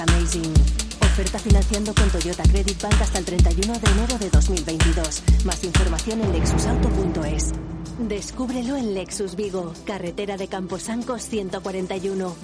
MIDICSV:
0, 0, Header, 1, 3, 480
1, 0, Start_track
1, 0, Tempo, 472441
1, 564, Time_signature, 4, 2, 24, 8
1, 12198, End_track
2, 0, Start_track
2, 0, Title_t, "Impact"
2, 0, Program_c, 0, 103
2, 6324, Note_on_c, 0, 60, 65
2, 11330, Note_off_c, 0, 60, 0
2, 12198, End_track
3, 0, Start_track
3, 0, Title_t, "Drums"
3, 84, Note_on_c, 9, 36, 115
3, 84, Note_on_c, 9, 82, 49
3, 85, Note_on_c, 9, 42, 65
3, 88, Note_on_c, 9, 39, 118
3, 186, Note_off_c, 9, 36, 0
3, 186, Note_off_c, 9, 42, 0
3, 186, Note_off_c, 9, 82, 0
3, 189, Note_off_c, 9, 39, 0
3, 200, Note_on_c, 9, 82, 39
3, 205, Note_on_c, 9, 42, 35
3, 302, Note_off_c, 9, 82, 0
3, 307, Note_off_c, 9, 42, 0
3, 325, Note_on_c, 9, 42, 87
3, 332, Note_on_c, 9, 82, 88
3, 426, Note_off_c, 9, 42, 0
3, 434, Note_off_c, 9, 82, 0
3, 444, Note_on_c, 9, 82, 40
3, 445, Note_on_c, 9, 42, 40
3, 545, Note_off_c, 9, 82, 0
3, 547, Note_off_c, 9, 42, 0
3, 562, Note_on_c, 9, 82, 53
3, 564, Note_on_c, 9, 36, 111
3, 564, Note_on_c, 9, 42, 60
3, 663, Note_off_c, 9, 82, 0
3, 666, Note_off_c, 9, 36, 0
3, 666, Note_off_c, 9, 42, 0
3, 683, Note_on_c, 9, 82, 33
3, 685, Note_on_c, 9, 42, 36
3, 785, Note_off_c, 9, 82, 0
3, 787, Note_off_c, 9, 42, 0
3, 805, Note_on_c, 9, 42, 88
3, 808, Note_on_c, 9, 82, 95
3, 907, Note_off_c, 9, 42, 0
3, 909, Note_off_c, 9, 82, 0
3, 925, Note_on_c, 9, 42, 38
3, 930, Note_on_c, 9, 82, 37
3, 1027, Note_off_c, 9, 42, 0
3, 1031, Note_off_c, 9, 82, 0
3, 1042, Note_on_c, 9, 82, 47
3, 1044, Note_on_c, 9, 36, 118
3, 1045, Note_on_c, 9, 42, 62
3, 1048, Note_on_c, 9, 39, 100
3, 1144, Note_off_c, 9, 82, 0
3, 1146, Note_off_c, 9, 36, 0
3, 1147, Note_off_c, 9, 42, 0
3, 1150, Note_off_c, 9, 39, 0
3, 1165, Note_on_c, 9, 42, 38
3, 1267, Note_off_c, 9, 42, 0
3, 1285, Note_on_c, 9, 42, 86
3, 1287, Note_on_c, 9, 82, 93
3, 1387, Note_off_c, 9, 42, 0
3, 1389, Note_off_c, 9, 82, 0
3, 1405, Note_on_c, 9, 42, 38
3, 1408, Note_on_c, 9, 82, 39
3, 1507, Note_off_c, 9, 42, 0
3, 1510, Note_off_c, 9, 82, 0
3, 1524, Note_on_c, 9, 36, 102
3, 1525, Note_on_c, 9, 42, 64
3, 1527, Note_on_c, 9, 82, 49
3, 1625, Note_off_c, 9, 36, 0
3, 1626, Note_off_c, 9, 42, 0
3, 1628, Note_off_c, 9, 82, 0
3, 1645, Note_on_c, 9, 42, 38
3, 1649, Note_on_c, 9, 82, 36
3, 1747, Note_off_c, 9, 42, 0
3, 1750, Note_off_c, 9, 82, 0
3, 1765, Note_on_c, 9, 42, 89
3, 1765, Note_on_c, 9, 82, 94
3, 1866, Note_off_c, 9, 42, 0
3, 1866, Note_off_c, 9, 82, 0
3, 1886, Note_on_c, 9, 42, 38
3, 1890, Note_on_c, 9, 82, 36
3, 1987, Note_off_c, 9, 42, 0
3, 1992, Note_off_c, 9, 82, 0
3, 2003, Note_on_c, 9, 82, 45
3, 2004, Note_on_c, 9, 36, 117
3, 2005, Note_on_c, 9, 42, 62
3, 2008, Note_on_c, 9, 39, 113
3, 2105, Note_off_c, 9, 36, 0
3, 2105, Note_off_c, 9, 82, 0
3, 2106, Note_off_c, 9, 42, 0
3, 2110, Note_off_c, 9, 39, 0
3, 2125, Note_on_c, 9, 42, 38
3, 2125, Note_on_c, 9, 82, 34
3, 2226, Note_off_c, 9, 42, 0
3, 2227, Note_off_c, 9, 82, 0
3, 2240, Note_on_c, 9, 82, 89
3, 2244, Note_on_c, 9, 42, 89
3, 2342, Note_off_c, 9, 82, 0
3, 2346, Note_off_c, 9, 42, 0
3, 2365, Note_on_c, 9, 42, 41
3, 2365, Note_on_c, 9, 82, 36
3, 2467, Note_off_c, 9, 42, 0
3, 2467, Note_off_c, 9, 82, 0
3, 2484, Note_on_c, 9, 36, 103
3, 2485, Note_on_c, 9, 42, 62
3, 2585, Note_off_c, 9, 36, 0
3, 2586, Note_off_c, 9, 42, 0
3, 2605, Note_on_c, 9, 42, 38
3, 2706, Note_off_c, 9, 42, 0
3, 2724, Note_on_c, 9, 42, 88
3, 2826, Note_off_c, 9, 42, 0
3, 2845, Note_on_c, 9, 42, 39
3, 2947, Note_off_c, 9, 42, 0
3, 2963, Note_on_c, 9, 36, 104
3, 2965, Note_on_c, 9, 42, 61
3, 2968, Note_on_c, 9, 39, 101
3, 3065, Note_off_c, 9, 36, 0
3, 3066, Note_off_c, 9, 42, 0
3, 3070, Note_off_c, 9, 39, 0
3, 3085, Note_on_c, 9, 42, 43
3, 3187, Note_off_c, 9, 42, 0
3, 3204, Note_on_c, 9, 42, 94
3, 3305, Note_off_c, 9, 42, 0
3, 3324, Note_on_c, 9, 42, 42
3, 3426, Note_off_c, 9, 42, 0
3, 3443, Note_on_c, 9, 36, 103
3, 3444, Note_on_c, 9, 42, 68
3, 3545, Note_off_c, 9, 36, 0
3, 3546, Note_off_c, 9, 42, 0
3, 3564, Note_on_c, 9, 42, 38
3, 3666, Note_off_c, 9, 42, 0
3, 3684, Note_on_c, 9, 42, 90
3, 3785, Note_off_c, 9, 42, 0
3, 3804, Note_on_c, 9, 42, 38
3, 3906, Note_off_c, 9, 42, 0
3, 3923, Note_on_c, 9, 36, 113
3, 3924, Note_on_c, 9, 42, 69
3, 3927, Note_on_c, 9, 39, 118
3, 4025, Note_off_c, 9, 36, 0
3, 4025, Note_off_c, 9, 42, 0
3, 4029, Note_off_c, 9, 39, 0
3, 4044, Note_on_c, 9, 42, 37
3, 4146, Note_off_c, 9, 42, 0
3, 4163, Note_on_c, 9, 42, 91
3, 4265, Note_off_c, 9, 42, 0
3, 4284, Note_on_c, 9, 42, 40
3, 4385, Note_off_c, 9, 42, 0
3, 4403, Note_on_c, 9, 36, 106
3, 4404, Note_on_c, 9, 42, 65
3, 4505, Note_off_c, 9, 36, 0
3, 4505, Note_off_c, 9, 42, 0
3, 4524, Note_on_c, 9, 42, 38
3, 4625, Note_off_c, 9, 42, 0
3, 4643, Note_on_c, 9, 42, 85
3, 4745, Note_off_c, 9, 42, 0
3, 4764, Note_on_c, 9, 42, 40
3, 4866, Note_off_c, 9, 42, 0
3, 4883, Note_on_c, 9, 36, 113
3, 4884, Note_on_c, 9, 42, 62
3, 4887, Note_on_c, 9, 39, 109
3, 4985, Note_off_c, 9, 36, 0
3, 4985, Note_off_c, 9, 42, 0
3, 4989, Note_off_c, 9, 39, 0
3, 5004, Note_on_c, 9, 42, 43
3, 5105, Note_off_c, 9, 42, 0
3, 5124, Note_on_c, 9, 42, 91
3, 5225, Note_off_c, 9, 42, 0
3, 5244, Note_on_c, 9, 42, 41
3, 5345, Note_off_c, 9, 42, 0
3, 5363, Note_on_c, 9, 36, 101
3, 5363, Note_on_c, 9, 42, 67
3, 5465, Note_off_c, 9, 36, 0
3, 5465, Note_off_c, 9, 42, 0
3, 5484, Note_on_c, 9, 42, 37
3, 5585, Note_off_c, 9, 42, 0
3, 5603, Note_on_c, 9, 42, 90
3, 5705, Note_off_c, 9, 42, 0
3, 5724, Note_on_c, 9, 42, 40
3, 5825, Note_off_c, 9, 42, 0
3, 5843, Note_on_c, 9, 36, 109
3, 5843, Note_on_c, 9, 42, 66
3, 5846, Note_on_c, 9, 39, 120
3, 5945, Note_off_c, 9, 36, 0
3, 5945, Note_off_c, 9, 42, 0
3, 5948, Note_off_c, 9, 39, 0
3, 5963, Note_on_c, 9, 42, 39
3, 6065, Note_off_c, 9, 42, 0
3, 6083, Note_on_c, 9, 42, 93
3, 6185, Note_off_c, 9, 42, 0
3, 6204, Note_on_c, 9, 42, 40
3, 6305, Note_off_c, 9, 42, 0
3, 12198, End_track
0, 0, End_of_file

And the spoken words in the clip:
Amazing. Oferta financiando con Toyota Credit Bank hasta el 31 de enero de 2022. Más información en lexusauto.es. Descúbrelo en Lexus Vigo, carretera de Camposancos 141,